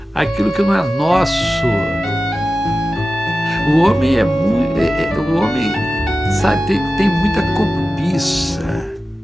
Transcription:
0.17 1.12 C#5 medium
1.10 1.42 C#3 soft
1.10 2.05 E5 medium
1.41 2.64 E3 soft
1.72 2.34 C#4 soft
2.03 2.92 G#2 soft
2.03 2.33 F#5 medium
2.32 2.93 C#4 soft
2.32 2.94 G#5 medium
2.65 2.92 E3 soft
2.92 3.86 A5 medium
2.97 3.89 A2 soft
3.27 4.49 E3 soft
3.59 4.20 C#4 soft
3.84 4.80 C#5 medium
3.90 4.82 E2 soft
4.21 4.79 C#4 soft
4.50 4.78 E3 soft
4.78 6.73 D3 medium
4.78 5.12 E5 medium
5.11 6.39 A3 soft
5.11 5.43 D5 medium
5.42 6.07 F#4 soft
5.42 5.75 F#5 medium
5.74 6.73 A2 soft
5.74 6.08 A5 medium
6.06 6.69 F#4 soft
6.06 6.40 F#5 medium
6.39 8.81 A3 soft
6.39 6.71 G#5 medium
6.72 7.07 C#3 medium
6.72 8.07 A5 medium
7.06 8.48 E3 soft
7.41 8.12 C#4 soft
7.75 8.48 C#3 soft
8.13 8.81 C#4 soft
8.49 8.81 E3 soft

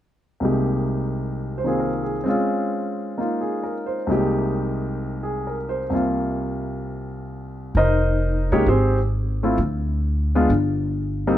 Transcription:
0.40 2.24 C2 soft
0.40 2.25 C3 soft
0.40 2.24 G#3 soft
0.40 1.63 A#3 soft
0.40 2.26 D#4 soft
0.45 2.27 G4 soft
1.58 1.89 C5 soft
1.64 2.25 D#3 soft
1.64 2.25 A#3 soft
1.64 2.22 C4 soft
1.64 2.26 F4 soft
1.64 2.02 G#4 soft
1.80 2.15 A#4 soft
2.03 2.35 G#4 soft
2.24 4.07 G#3 soft
2.24 4.08 C4 soft
2.24 4.10 C#4 soft
2.29 3.19 F4 medium
3.18 4.08 A#3 soft
3.18 4.09 D#4 soft
3.18 4.10 F4 soft
3.41 3.72 G#4 soft
3.63 3.99 A#4 soft
3.86 4.18 C5 soft
4.07 5.88 C2 soft
4.07 5.90 C3 soft
4.07 5.92 G#3 soft
4.07 5.92 A#3 soft
4.07 5.93 D#4 soft
4.12 5.93 G4 soft
5.23 5.55 G#4 soft
5.47 5.82 A#4 soft
5.69 6.01 C5 soft
5.90 7.74 C2 soft
5.90 7.75 C3 soft
5.90 7.75 A#3 soft
5.95 7.76 F4 soft
7.75 8.47 F1 medium
7.75 8.49 D#4 medium
7.75 8.48 A#4 medium
7.75 8.48 C5 soft
7.75 8.48 D#5 medium
8.52 8.65 C2 medium
8.52 8.65 G#3 medium
8.52 8.65 A#3 soft
8.52 8.67 C#4 medium
8.52 8.65 D#4 soft
8.52 8.66 G4 medium
8.52 8.66 C#5 medium
8.66 9.54 G#1 medium
8.66 8.97 C4 soft
8.66 8.97 G4 soft
8.66 8.97 G#4 soft
8.66 8.97 C5 medium
9.43 9.56 A3 soft
9.43 9.57 C4 soft
9.43 9.57 E4 soft
9.43 9.57 F4 medium
9.58 10.45 D2 medium
10.35 10.48 G#3 medium
10.35 10.48 B3 medium
10.35 10.49 D4 medium
10.35 10.49 F4 medium
10.50 11.37 G1 medium
11.27 11.37 G3 medium
11.27 11.37 A#3 medium
11.27 11.37 C4 medium
11.27 11.37 D#4 medium

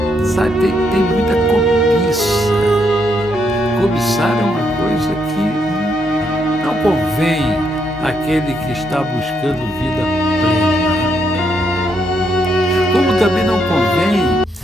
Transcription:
0.03 0.98 D#2 soft
0.03 1.12 F#4 medium
0.57 1.63 A#4 soft
0.57 1.62 F#5 soft
1.10 2.06 D#2 soft
1.10 2.21 A#4 medium
1.64 2.18 A#4 soft
1.64 2.18 F#5 soft
2.19 3.19 G#2 soft
2.19 3.35 G#4 medium
2.19 2.74 B4 soft
2.19 2.75 F5 soft
2.76 3.32 B4 soft
2.76 3.32 F5 soft
3.32 4.40 A#2 soft
3.32 3.93 F#4 medium
3.32 3.92 D5 soft
3.32 3.91 G#5 soft
3.92 4.58 F4 medium
3.92 4.54 D5 soft
3.92 4.54 G#5 soft
4.54 5.68 D#3 soft
4.54 9.02 D#4 soft
4.54 5.18 D#5 soft
4.54 5.18 F#5 soft
5.19 6.46 D#5 soft
5.19 6.45 F#5 soft
5.83 6.96 D#3 soft
6.48 7.72 D#5 soft
6.48 7.72 F#5 soft
7.11 8.23 D#3 soft
7.74 8.98 D#5 soft
7.74 8.99 F#5 soft
8.37 9.48 D#3 soft
9.00 9.61 D#5 soft
9.00 9.61 F#5 soft
9.62 14.11 F#2 soft
9.62 11.40 D#4 medium
9.62 11.40 D#5 medium
9.62 11.89 A#5 soft
11.38 11.95 F4 soft
11.38 11.93 F5 soft
11.93 13.61 F#4 medium
11.93 13.62 F#5 medium
11.93 12.49 F#5 soft
12.47 13.04 D#5 soft
13.03 14.16 C#5 medium
13.60 14.15 F4 medium
13.60 14.15 F5 medium
14.15 14.44 D#2 medium
14.15 14.44 F#4 medium
14.15 14.44 F#5 soft
14.15 14.44 F#5 medium

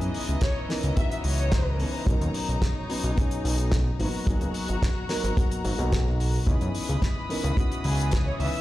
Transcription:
0.00 0.09 F#2 medium
0.00 0.66 E3 medium
0.00 2.03 E3 medium
0.00 0.66 B3 medium
0.00 0.66 C#4 medium
0.00 0.66 D#4 medium
0.00 0.67 G#4 loud
0.00 2.03 D#5 medium
0.00 3.96 A#5 medium
0.00 closed hi-hat medium
0.14 open hi-hat loud
0.28 0.37 C#2 medium
0.28 closed hi-hat soft
0.41 0.57 C#5 medium
0.41 kick loud
0.41 snare loud
0.41 closed hi-hat medium
0.69 0.93 E3 medium
0.69 0.94 B3 medium
0.69 0.94 C#4 medium
0.69 0.94 D#4 medium
0.69 0.94 A#4 loud
0.69 snare medium
0.69 open hi-hat loud
0.83 0.92 C#2 medium
0.83 closed hi-hat medium
0.96 1.76 E3 medium
0.96 1.77 B3 medium
0.96 1.77 C#4 medium
0.96 1.77 D#4 medium
0.96 1.77 F#4 medium
0.96 1.06 E5 medium
0.96 kick loud
0.96 closed hi-hat loud
1.11 1.20 E5 medium
1.11 closed hi-hat medium
1.24 1.85 C#2 medium
1.24 1.79 C#5 medium
1.24 open hi-hat loud
1.39 closed hi-hat medium
1.52 kick loud
1.52 snare loud
1.52 closed hi-hat medium
1.79 2.04 E3 medium
1.79 2.04 B3 medium
1.79 2.04 C#4 medium
1.79 2.04 D#4 medium
1.79 2.04 B4 medium
1.79 open hi-hat loud
2.06 2.16 B1 loud
2.06 2.86 F#3 medium
2.06 2.86 B3 medium
2.06 2.86 C#4 medium
2.06 3.98 D#4 medium
2.06 2.87 D#4 medium
2.06 2.87 A#4 loud
2.06 3.98 C#5 medium
2.06 kick loud
2.06 closed hi-hat medium
2.21 2.29 D#2 medium
2.21 closed hi-hat medium
2.34 open hi-hat loud
2.49 2.57 B1 medium
2.49 closed hi-hat medium
2.62 kick loud
2.62 snare loud
2.62 closed hi-hat medium
2.89 3.14 F#3 medium
2.89 3.14 B3 medium
2.89 3.14 C#4 medium
2.89 3.14 D#4 medium
2.89 3.14 B4 loud
2.89 open hi-hat loud
3.03 3.12 B1 medium
3.03 closed hi-hat medium
3.16 3.97 F#3 medium
3.16 3.97 B3 medium
3.16 3.97 C#4 medium
3.16 3.97 D#4 medium
3.16 3.98 G#4 medium
3.16 kick loud
3.16 closed hi-hat medium
3.31 closed hi-hat medium
3.45 3.91 B1 medium
3.45 open hi-hat loud
3.59 closed hi-hat medium
3.72 kick loud
3.72 snare loud
3.72 closed hi-hat medium
3.99 4.08 G#1 medium
3.99 4.24 F#3 medium
3.99 4.24 A#3 medium
3.99 4.24 B3 medium
3.99 4.24 D#4 medium
3.99 6.45 F#4 medium
3.99 4.24 B4 medium
3.99 6.45 A#5 medium
3.99 open hi-hat loud
4.26 4.36 G#1 loud
4.26 5.06 F#3 loud
4.26 5.06 A#3 medium
4.26 5.07 B3 medium
4.26 5.07 D#4 medium
4.26 5.07 G#4 loud
4.26 kick loud
4.26 closed hi-hat medium
4.41 4.50 C#2 medium
4.41 closed hi-hat medium
4.54 open hi-hat loud
4.68 4.77 G#1 medium
4.68 closed hi-hat medium
4.82 kick loud
4.82 snare loud
4.82 closed hi-hat medium
5.09 5.34 F#3 loud
5.09 5.34 A#3 medium
5.09 5.34 B3 medium
5.09 5.34 D#4 medium
5.09 5.34 A#4 loud
5.09 snare medium
5.09 open hi-hat loud
5.24 5.32 G#1 medium
5.24 closed hi-hat medium
5.36 5.76 F#3 medium
5.36 5.76 A#3 medium
5.36 5.76 B3 medium
5.36 5.76 D#4 medium
5.36 5.76 F#4 medium
5.36 kick loud
5.36 closed hi-hat medium
5.51 closed hi-hat medium
5.64 5.73 G#1 loud
5.64 open hi-hat loud
5.78 6.39 B1 loud
5.78 6.44 F#3 medium
5.78 6.44 A#3 medium
5.78 6.44 B3 medium
5.78 6.44 D#4 medium
5.78 6.45 F#4 medium
5.78 closed hi-hat soft
5.92 kick loud
5.92 snare loud
5.92 closed hi-hat medium
6.20 open hi-hat medium
6.46 6.56 C#2 loud
6.46 7.26 E3 medium
6.46 8.61 E3 medium
6.46 7.26 B3 medium
6.46 7.27 C#4 medium
6.46 7.27 D#4 medium
6.46 7.27 G#4 loud
6.46 8.61 B5 medium
6.46 8.61 D#6 medium
6.46 kick loud
6.46 closed hi-hat medium
6.61 6.70 F#2 medium
6.61 closed hi-hat soft
6.75 open hi-hat loud
6.89 6.97 C#2 medium
6.89 closed hi-hat medium
7.02 kick medium
7.02 snare loud
7.02 closed hi-hat medium
7.29 7.54 E3 medium
7.29 7.54 B3 medium
7.29 7.54 C#4 medium
7.29 7.54 D#4 medium
7.29 7.54 A#4 loud
7.29 open hi-hat loud
7.44 7.52 C#2 medium
7.44 closed hi-hat medium
7.56 8.37 E3 medium
7.56 8.37 B3 medium
7.56 8.37 C#4 medium
7.56 8.38 D#4 medium
7.56 8.38 F#4 medium
7.56 kick loud
7.56 closed hi-hat medium
7.72 closed hi-hat medium
7.84 8.32 C#2 loud
7.84 8.24 G#4 medium
7.84 open hi-hat loud
8.00 closed hi-hat medium
8.11 kick loud
8.11 snare loud
8.11 closed hi-hat medium
8.27 8.37 C#5 medium
8.39 8.49 C#2 medium
8.39 8.61 E3 medium
8.39 8.61 B3 medium
8.39 8.61 C#4 medium
8.39 8.61 D#4 medium
8.39 8.61 B4 medium
8.39 8.55 E5 medium
8.39 open hi-hat medium

